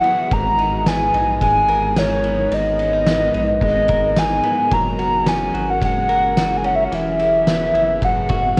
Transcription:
0.00 0.29 E3 medium
0.00 0.31 E3 medium
0.00 0.37 F#3 medium
0.00 0.87 B3 medium
0.00 0.29 E4 medium
0.00 0.37 E4 medium
0.00 0.29 F#4 medium
0.00 0.27 G#4 medium
0.00 1.69 G#4 medium
0.00 0.34 F#5 loud
0.00 ride soft
0.31 1.10 G#1 loud
0.31 2.50 G#2 medium
0.31 4.68 G#3 medium
0.31 4.68 B3 medium
0.31 4.68 D#4 medium
0.31 6.88 A#4 medium
0.31 0.89 A#5 loud
0.31 kick loud
0.31 ride soft
0.58 1.13 D#4 medium
0.58 ride soft
0.86 2.23 B3 medium
0.86 1.42 G#5 loud
0.86 snare loud
0.86 ride medium
0.86 tambourine medium
1.13 1.40 A#1 medium
1.13 1.97 D#4 medium
1.13 ride soft
1.41 2.47 G#1 loud
1.41 3.62 G#3 medium
1.41 2.00 G#5 loud
1.41 kick medium
1.41 ride medium
1.68 3.89 A#4 medium
1.68 ride soft
1.96 2.10 C#4 medium
1.96 2.55 C#5 loud
1.96 snare loud
1.96 ride medium
1.96 tambourine medium
2.10 2.79 D#4 medium
2.24 3.06 B3 medium
2.24 ride soft
2.51 3.30 G#1 loud
2.51 4.72 G#2 medium
2.51 3.63 D#5 loud
2.51 ride medium
2.79 2.93 C#4 medium
2.79 ride soft
2.93 3.33 D#4 medium
3.07 4.43 B3 medium
3.07 snare loud
3.07 ride medium
3.07 tambourine medium
3.34 3.60 A#1 medium
3.34 4.16 D#4 medium
3.34 ride soft
3.61 4.40 G#1 loud
3.61 5.02 G#3 medium
3.61 4.20 D#5 loud
3.61 kick medium
3.61 ride medium
3.88 5.85 A#4 medium
3.88 kick medium
3.88 ride soft
4.16 4.77 D#4 medium
4.16 4.75 G#5 loud
4.16 snare loud
4.16 ride medium
4.16 tambourine medium
4.44 4.77 B3 medium
4.44 ride soft
4.72 5.50 F#1 loud
4.72 6.90 F#3 medium
4.72 6.91 F#3 medium
4.72 6.90 C#4 medium
4.72 6.90 G#4 medium
4.72 5.30 A#5 loud
4.72 kick loud
4.72 ride medium
4.99 5.54 F#4 medium
4.99 ride soft
5.26 6.63 C#4 medium
5.26 5.71 G#5 loud
5.26 snare loud
5.26 ride medium
5.26 tambourine medium
5.54 5.80 G#1 loud
5.54 6.37 F#4 medium
5.54 ride soft
5.70 5.83 F#5 medium
5.82 6.88 F#1 loud
5.82 6.97 G#3 medium
5.82 6.59 F#5 loud
5.82 kick medium
5.82 ride medium
6.09 6.97 A#4 medium
6.09 ride soft
6.37 7.19 F#4 medium
6.37 snare loud
6.37 ride medium
6.37 tambourine medium
6.57 6.67 G#5 medium
6.64 6.97 C#4 medium
6.64 6.77 F#5 medium
6.64 ride soft
6.75 6.86 E5 medium
6.84 6.96 F#5 medium
6.92 7.70 E1 loud
6.92 8.07 E3 medium
6.92 8.59 B3 medium
6.92 8.06 E5 loud
6.92 ride medium
7.19 7.73 E4 medium
7.19 ride soft
7.47 8.59 B3 medium
7.47 snare loud
7.47 ride medium
7.47 tambourine medium
7.74 8.00 F#1 medium
7.74 8.07 E4 medium
7.74 ride soft
8.02 8.59 F#1 loud
8.02 8.59 F#2 medium
8.02 8.58 F#5 medium
8.02 kick medium
8.02 ride medium
8.29 8.59 F#4 medium
8.29 kick medium
8.29 ride soft

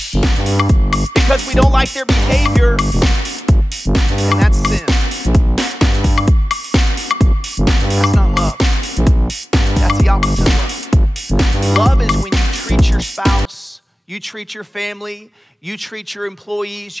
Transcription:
0.00 open hi-hat loud
0.13 0.34 G1 loud
0.13 closed hi-hat soft
0.23 kick loud
0.23 snare loud
0.23 closed hi-hat medium
0.36 0.68 G2 loud
0.36 closed hi-hat soft
0.46 open hi-hat loud
0.60 high woodblock medium
0.69 1.04 G1 medium
0.69 kick loud
0.69 closed hi-hat medium
0.93 open hi-hat loud
0.93 high woodblock medium
1.06 closed hi-hat soft
1.16 kick loud
1.16 snare loud
1.16 closed hi-hat medium
1.39 open hi-hat loud
1.52 1.84 A#1 loud
1.52 closed hi-hat medium
1.62 kick loud
1.62 closed hi-hat medium
1.86 open hi-hat loud
1.99 closed hi-hat soft
2.09 2.54 G2 loud
2.09 kick loud
2.09 snare loud
2.09 closed hi-hat medium
2.22 closed hi-hat soft
2.32 kick medium
2.32 open hi-hat loud
2.46 high woodblock medium
2.55 2.90 G1 medium
2.55 kick loud
2.55 closed hi-hat medium
2.79 open hi-hat loud
2.79 high woodblock medium
2.92 3.13 F1 loud
2.92 open hi-hat medium
3.02 kick loud
3.02 snare loud
3.02 closed hi-hat medium
3.25 open hi-hat loud
3.39 closed hi-hat medium
3.48 3.60 G1 medium
3.48 kick loud
3.48 closed hi-hat medium
3.72 open hi-hat loud
3.85 4.06 G1 medium
3.85 closed hi-hat soft
3.95 kick loud
3.95 snare loud
3.95 closed hi-hat medium
4.08 4.40 G2 loud
4.08 closed hi-hat soft
4.18 open hi-hat loud
4.32 high woodblock medium
4.42 4.76 G1 medium
4.42 kick loud
4.42 closed hi-hat medium
4.65 open hi-hat loud
4.65 high woodblock medium
4.78 closed hi-hat soft
4.88 kick loud
4.88 snare loud
4.88 closed hi-hat medium
5.11 open hi-hat loud
5.25 5.56 A#1 medium
5.25 closed hi-hat soft
5.35 kick loud
5.35 closed hi-hat medium
5.58 snare medium
5.58 open hi-hat loud
5.71 closed hi-hat soft
5.81 6.26 G2 medium
5.81 kick loud
5.81 snare loud
5.81 closed hi-hat medium
5.94 closed hi-hat soft
6.04 kick medium
6.04 open hi-hat loud
6.18 high woodblock medium
6.28 kick loud
6.28 closed hi-hat medium
6.51 open hi-hat loud
6.51 high woodblock medium
6.64 open hi-hat medium
6.74 kick loud
6.74 snare loud
6.97 open hi-hat loud
7.11 closed hi-hat soft
7.11 high woodblock medium
7.21 7.32 G1 medium
7.21 kick loud
7.21 closed hi-hat medium
7.44 open hi-hat loud
7.57 7.78 G1 medium
7.57 closed hi-hat soft
7.67 kick loud
7.67 snare loud
7.67 closed hi-hat medium
7.81 8.12 G2 loud
7.81 closed hi-hat soft
7.90 open hi-hat loud
8.04 high woodblock medium
8.14 8.48 G1 medium
8.14 kick loud
8.14 closed hi-hat medium
8.37 open hi-hat loud
8.37 high woodblock medium
8.50 closed hi-hat soft
8.60 kick loud
8.60 snare loud
8.60 closed hi-hat medium
8.83 open hi-hat loud
8.97 9.28 A#1 loud
8.97 closed hi-hat soft
9.07 kick loud
9.07 closed hi-hat medium
9.30 open hi-hat loud
9.43 closed hi-hat soft
9.53 9.98 G2 medium
9.53 kick loud
9.53 snare loud
9.53 closed hi-hat medium
9.66 closed hi-hat soft
9.76 kick medium
9.76 open hi-hat loud
9.90 high woodblock medium
10.00 10.34 G1 medium
10.00 kick loud
10.00 closed hi-hat medium
10.23 open hi-hat loud
10.23 high woodblock medium
10.36 10.57 F1 loud
10.36 open hi-hat medium
10.46 kick loud
10.46 snare loud
10.46 closed hi-hat medium
10.69 open hi-hat loud
10.83 closed hi-hat medium
10.93 11.04 G1 medium
10.93 kick loud
10.93 closed hi-hat medium
11.16 open hi-hat medium
11.29 11.51 G1 medium
11.29 closed hi-hat soft
11.39 kick loud
11.39 snare loud
11.39 closed hi-hat medium
11.53 11.84 G2 loud
11.53 closed hi-hat medium
11.62 open hi-hat loud
11.76 high woodblock medium
11.86 12.20 G1 medium
11.86 kick loud
11.86 closed hi-hat medium
12.09 open hi-hat loud
12.09 high woodblock medium
12.22 closed hi-hat soft
12.32 kick loud
12.32 snare loud
12.32 closed hi-hat medium
12.56 open hi-hat loud
12.69 13.01 A#1 loud
12.69 closed hi-hat medium
12.79 kick loud
12.79 closed hi-hat medium
12.92 closed hi-hat soft
13.02 open hi-hat loud
13.15 closed hi-hat soft
13.25 13.45 G2 medium
13.25 kick loud
13.25 snare loud
13.25 closed hi-hat medium
13.39 closed hi-hat medium

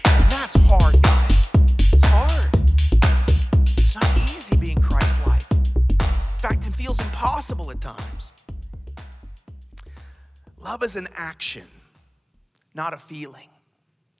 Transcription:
0.06 kick loud
0.06 clap loud
0.06 closed hi-hat medium
0.19 0.28 F#1 medium
0.19 closed hi-hat soft
0.31 open hi-hat loud
0.44 closed hi-hat medium
0.55 0.89 F#1 loud
0.55 kick loud
0.55 closed hi-hat medium
0.69 closed hi-hat soft
0.80 kick medium
0.80 open hi-hat loud
0.94 1.02 C#2 medium
0.94 closed hi-hat medium
1.05 kick loud
1.05 clap loud
1.05 closed hi-hat medium
1.19 closed hi-hat soft
1.30 1.40 F#1 loud
1.30 open hi-hat loud
1.43 closed hi-hat soft
1.54 kick loud
1.54 closed hi-hat medium
1.68 closed hi-hat soft
1.79 1.90 F#1 medium
1.79 open hi-hat loud
1.93 2.49 C#2 medium
1.93 closed hi-hat soft
2.04 kick loud
2.04 clap loud
2.04 closed hi-hat medium
2.18 closed hi-hat soft
2.29 open hi-hat loud
2.42 closed hi-hat soft
2.54 2.87 D2 loud
2.54 kick loud
2.54 closed hi-hat medium
2.67 closed hi-hat soft
2.78 open hi-hat loud
2.92 3.01 A1 medium
2.92 closed hi-hat soft
3.03 kick loud
3.03 clap loud
3.03 closed hi-hat medium
3.17 closed hi-hat soft
3.28 3.38 D2 medium
3.28 kick medium
3.28 open hi-hat loud
3.42 closed hi-hat soft
3.53 kick loud
3.53 closed hi-hat medium
3.66 open hi-hat medium
3.78 3.88 A1 loud
3.78 open hi-hat loud
3.91 closed hi-hat soft
4.02 kick loud
4.02 clap loud
4.02 closed hi-hat medium
4.16 4.25 A1 medium
4.16 closed hi-hat soft
4.27 open hi-hat loud
4.41 closed hi-hat soft
4.52 4.85 B1 loud
4.52 kick loud
4.52 closed hi-hat medium
4.66 closed hi-hat soft
4.77 kick medium
4.91 4.99 F#1 loud
4.91 closed hi-hat soft
5.02 kick loud
5.02 clap loud
5.02 closed hi-hat medium
5.15 closed hi-hat soft
5.26 5.37 B1 medium
5.40 closed hi-hat soft
5.51 kick loud
5.51 closed hi-hat medium
5.65 closed hi-hat soft
5.76 5.86 B1 medium
5.90 6.46 F#1 medium
5.90 closed hi-hat soft
6.01 kick loud
6.01 clap loud
6.01 closed hi-hat medium
6.14 closed hi-hat soft
6.39 closed hi-hat soft
6.50 6.84 B1 loud
6.50 kick loud
6.50 closed hi-hat medium
6.64 closed hi-hat soft
6.89 6.97 F#1 medium
6.89 closed hi-hat soft
7.00 kick loud
7.00 clap loud
7.00 closed hi-hat medium
7.14 closed hi-hat soft
7.25 7.35 B1 medium
7.25 kick medium
7.38 closed hi-hat soft
7.50 kick loud
7.50 closed hi-hat medium
7.63 closed hi-hat soft
7.74 7.85 F#1 medium
7.88 closed hi-hat soft
7.99 kick loud
7.99 clap loud
7.99 closed hi-hat medium
8.13 8.21 F#1 medium
8.13 closed hi-hat soft
8.38 closed hi-hat soft
8.49 8.82 F#1 medium
8.49 kick loud
8.49 closed hi-hat medium
8.62 closed hi-hat soft
8.73 kick medium
8.87 8.96 C#2 medium
8.87 closed hi-hat soft
8.98 kick loud
8.98 clap loud
8.98 closed hi-hat medium
9.12 closed hi-hat soft
9.23 9.33 F#1 medium
9.37 closed hi-hat medium
9.48 kick loud
9.48 closed hi-hat medium
9.62 closed hi-hat soft
9.73 9.83 F#1 medium
9.86 10.43 C#2 medium
9.86 closed hi-hat soft
9.97 kick loud
9.97 clap loud
9.97 closed hi-hat medium
10.11 closed hi-hat soft
10.36 closed hi-hat soft
10.47 10.80 D2 loud
10.47 kick loud
10.47 closed hi-hat medium
10.61 closed hi-hat soft
10.85 10.94 A1 medium
10.85 closed hi-hat soft
10.97 kick loud
10.97 clap loud
10.97 closed hi-hat medium
11.10 closed hi-hat soft
11.21 11.32 D2 medium
11.21 kick medium
11.35 closed hi-hat soft
11.46 kick loud
11.46 closed hi-hat medium
11.60 closed hi-hat soft
11.71 11.81 A1 medium
11.85 closed hi-hat soft
11.96 kick loud
11.96 clap loud
11.96 closed hi-hat medium
12.09 closed hi-hat soft
12.34 12.43 D1 medium
12.34 closed hi-hat soft

